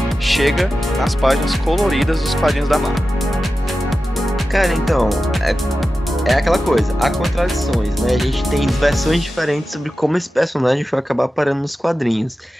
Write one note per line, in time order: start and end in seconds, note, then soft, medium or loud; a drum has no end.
0.00 0.33 A#1 medium
0.00 0.70 A#2 medium
0.00 4.84 C#3 medium
0.00 0.71 F3 medium
0.00 1.03 F3 medium
0.00 4.84 G#3 medium
0.00 0.32 A#3 medium
0.00 0.71 A#3 medium
0.00 4.84 A#3 medium
0.00 0.32 C#4 medium
0.00 0.71 C#4 medium
0.00 0.32 F4 medium
0.00 1.03 F4 medium
0.00 0.32 G#4 medium
0.00 0.72 G#4 medium
0.00 0.32 C#5 medium
0.11 kick loud
0.11 closed hi-hat medium
0.23 closed hi-hat soft
0.35 1.04 A#1 medium
0.35 1.04 A#3 medium
0.35 1.04 C#4 medium
0.35 1.04 F4 medium
0.35 1.04 G#4 medium
0.35 1.04 A#4 loud
0.35 open hi-hat loud
0.47 closed hi-hat soft
0.59 kick loud
0.59 clap loud
0.59 closed hi-hat medium
0.70 1.04 A#2 medium
0.70 1.04 F3 medium
0.70 1.04 A#3 medium
0.70 1.04 C#4 medium
0.70 1.04 G#4 medium
0.70 closed hi-hat soft
0.83 open hi-hat loud
0.95 closed hi-hat soft
1.05 1.28 F#1 medium
1.05 2.70 F#3 medium
1.05 4.84 F#3 medium
1.05 2.70 A#3 medium
1.05 1.28 A#3 medium
1.05 1.28 C#4 medium
1.05 2.71 C#4 medium
1.05 4.84 F#4 medium
1.05 1.28 F#4 medium
1.05 1.28 G#4 medium
1.05 2.71 G#4 medium
1.05 1.28 C#5 medium
1.05 kick loud
1.05 closed hi-hat medium
1.19 closed hi-hat soft
1.30 1.40 F#1 loud
1.30 1.41 A#3 medium
1.30 1.41 C#4 medium
1.30 1.41 F#4 medium
1.30 1.41 G#4 medium
1.30 1.41 D#5 medium
1.30 open hi-hat loud
1.42 1.76 F#1 loud
1.42 1.75 A#3 medium
1.42 1.75 C#4 medium
1.42 1.75 F#4 medium
1.42 1.75 G#4 medium
1.42 1.75 C#5 medium
1.42 closed hi-hat soft
1.54 kick loud
1.54 clap loud
1.54 closed hi-hat medium
1.66 closed hi-hat soft
1.78 2.23 F#1 loud
1.78 2.23 A#3 medium
1.78 2.23 C#4 medium
1.78 2.23 F#4 medium
1.78 2.23 G#4 medium
1.78 2.23 C#5 medium
1.78 open hi-hat loud
1.90 closed hi-hat soft
2.02 kick loud
2.02 closed hi-hat medium
2.14 closed hi-hat soft
2.26 2.95 F#1 medium
2.26 2.94 A#3 loud
2.26 2.94 C#4 loud
2.26 2.94 F#4 medium
2.26 2.94 G#4 medium
2.26 2.94 A#4 loud
2.26 open hi-hat loud
2.38 closed hi-hat soft
2.49 kick loud
2.49 clap loud
2.49 closed hi-hat medium
2.61 closed hi-hat soft
2.73 2.94 F#3 medium
2.73 2.94 A#3 medium
2.73 2.94 C#4 medium
2.73 2.95 G#4 loud
2.73 open hi-hat loud
2.85 closed hi-hat soft
2.96 3.19 F#1 medium
2.96 4.13 F#3 medium
2.96 4.13 A#3 medium
2.96 3.18 A#3 medium
2.96 3.18 C#4 medium
2.96 4.14 C#4 medium
2.96 3.18 F#4 medium
2.96 3.18 G#4 medium
2.96 4.14 G#4 medium
2.96 3.18 C#5 medium
2.96 kick loud
2.96 closed hi-hat medium
3.09 closed hi-hat soft
3.21 3.30 F#1 medium
3.21 3.31 A#3 medium
3.21 3.31 C#4 medium
3.21 3.31 F#4 medium
3.21 3.31 G#4 medium
3.21 3.31 D#5 medium
3.21 open hi-hat loud
3.33 3.66 F#1 loud
3.33 3.66 A#3 medium
3.33 3.66 C#4 medium
3.33 3.66 F#4 medium
3.33 3.66 G#4 medium
3.33 3.66 C#5 medium
3.33 closed hi-hat soft
3.45 kick loud
3.45 clap loud
3.45 closed hi-hat medium
3.57 closed hi-hat soft
3.68 4.14 F#1 loud
3.68 4.13 A#3 medium
3.68 4.13 C#4 medium
3.68 4.13 F#4 medium
3.68 4.13 G#4 medium
3.68 4.13 C#5 medium
3.68 clap medium
3.68 open hi-hat loud
3.81 closed hi-hat soft
3.92 kick loud
3.92 closed hi-hat medium
4.04 closed hi-hat soft
4.15 4.85 F#1 medium
4.15 4.84 F#3 medium
4.15 4.85 A#3 medium
4.15 4.85 A#3 loud
4.15 4.85 C#4 medium
4.15 4.85 F#4 medium
4.15 4.85 G#4 medium
4.15 4.85 A#4 loud
4.15 open hi-hat loud
4.28 closed hi-hat soft
4.40 kick loud
4.40 clap loud
4.40 closed hi-hat medium
4.52 closed hi-hat soft
4.64 open hi-hat loud
4.76 closed hi-hat soft
4.86 5.09 C#2 medium
4.86 8.65 D#3 medium
4.86 6.51 F3 medium
4.86 8.65 F3 medium
4.86 8.65 G#3 medium
4.86 5.09 G#3 medium
4.86 6.51 C#4 medium
4.86 8.65 C#4 medium
4.86 5.09 C#4 medium
4.86 5.09 D#4 medium
4.86 6.52 D#4 medium
4.86 5.09 F4 medium
4.86 8.65 F4 medium
4.86 6.52 G#4 medium
4.86 5.09 C#5 medium
4.86 kick loud
4.86 closed hi-hat medium
5.00 closed hi-hat soft
5.11 5.21 C#2 loud
5.11 5.22 G#3 medium
5.11 5.22 C#4 medium
5.11 5.22 D#4 medium
5.11 5.22 F4 medium
5.11 5.22 D#5 medium
5.11 open hi-hat loud
5.23 5.57 C#2 medium
5.23 5.56 G#3 medium
5.23 5.56 C#4 medium
5.23 5.56 D#4 medium
5.23 5.56 F4 medium
5.23 5.56 C#5 medium
5.23 closed hi-hat soft
5.35 kick loud
5.35 clap loud
5.35 closed hi-hat medium
5.47 closed hi-hat soft
5.59 6.04 C#2 loud
5.59 6.04 G#3 medium
5.59 6.04 C#4 medium
5.59 6.04 D#4 medium
5.59 6.04 F4 medium
5.59 6.04 C#5 medium
5.59 open hi-hat loud
5.71 closed hi-hat soft
5.83 kick loud
5.83 closed hi-hat medium
5.95 closed hi-hat soft
6.07 6.76 C#2 medium
6.07 6.75 G#3 loud
6.07 6.75 C#4 medium
6.07 6.75 D#4 medium
6.07 6.75 F4 medium
6.07 6.75 B4 loud
6.07 open hi-hat loud
6.19 closed hi-hat soft
6.30 kick loud
6.30 clap loud
6.30 closed hi-hat medium
6.42 closed hi-hat soft
6.54 6.75 F3 medium
6.54 6.75 C#4 medium
6.54 6.75 D#4 medium
6.54 6.76 G#4 medium
6.54 open hi-hat loud
6.66 closed hi-hat soft
6.77 7.00 C#2 loud
6.77 7.94 F3 medium
6.77 6.99 G#3 medium
6.77 7.94 C#4 medium
6.77 6.99 C#4 medium
6.77 6.99 D#4 medium
6.77 7.95 D#4 medium
6.77 6.99 F4 medium
6.77 7.95 G#4 medium
6.77 6.99 C#5 medium
6.77 kick loud
6.77 closed hi-hat medium
6.90 closed hi-hat soft
7.02 7.11 C#2 loud
7.02 7.12 G#3 medium
7.02 7.12 C#4 medium
7.02 7.12 D#4 medium
7.02 7.12 F4 medium
7.02 7.12 D#5 medium
7.02 open hi-hat loud
7.14 7.47 C#2 medium
7.14 7.47 G#3 medium
7.14 7.47 C#4 medium
7.14 7.47 D#4 medium
7.14 7.47 F4 medium
7.14 7.47 C#5 medium
7.14 closed hi-hat soft
7.25 kick loud
7.25 clap loud
7.25 closed hi-hat medium
7.38 closed hi-hat soft
7.49 7.95 C#2 loud
7.49 7.94 G#3 medium
7.49 7.94 C#4 medium
7.49 7.94 D#4 medium
7.49 7.94 F4 medium
7.49 7.94 C#5 medium
7.49 clap medium
7.49 open hi-hat loud
7.61 closed hi-hat soft
7.73 kick loud
7.73 closed hi-hat medium
7.85 closed hi-hat soft
7.97 8.07 C#2 loud
7.97 8.07 G#3 medium
7.97 8.07 C#4 medium
7.97 8.07 D#4 medium
7.97 8.07 F4 medium
7.97 8.07 C#5 loud
7.97 open hi-hat loud
8.09 8.42 C#2 loud
8.09 8.28 G#3 medium
8.09 8.28 C#4 medium
8.09 8.28 D#4 medium
8.09 8.28 F4 medium
8.09 8.28 F5 medium
8.09 closed hi-hat soft
8.21 kick loud
8.21 clap loud
8.21 closed hi-hat medium
8.32 8.65 F3 medium
8.32 8.66 C#4 medium
8.32 8.66 D#4 medium
8.32 8.66 G#4 medium
8.32 closed hi-hat soft
8.45 8.66 C#2 loud
8.45 8.66 G#3 loud
8.45 8.66 C#4 medium
8.45 8.66 D#4 medium
8.45 8.66 F4 medium
8.45 8.66 D#5 loud
8.45 open hi-hat loud
8.57 closed hi-hat soft
8.67 8.82 F#1 medium
8.67 8.91 A#2 medium
8.67 8.81 F#3 medium
8.67 8.91 F#3 medium
8.67 8.91 G#3 medium
8.67 8.82 A#3 medium
8.67 8.91 C#4 medium
8.67 8.82 C#4 medium
8.67 8.91 F#4 medium
8.67 8.82 F#4 medium
8.67 8.82 G#4 medium
8.67 8.83 G#4 medium
8.67 8.82 C#5 medium
8.67 kick loud
8.67 snare medium
8.91 9.15 F#1 loud
8.91 9.09 F#3 medium
8.91 9.10 A#3 medium
8.91 9.10 C#4 medium
8.91 9.10 F#4 medium
8.91 9.10 G#4 medium
8.91 9.11 G#4 loud
8.91 9.10 C#5 medium
8.91 kick loud
8.91 crash medium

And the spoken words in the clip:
chega nas páginas coloridas dos quadrinhos da Marvel. Cara, então, é, é aquela coisa, há contradições, né? A gente tem versões diferentes sobre como esse personagem foi acabar parando nos quadrinhos.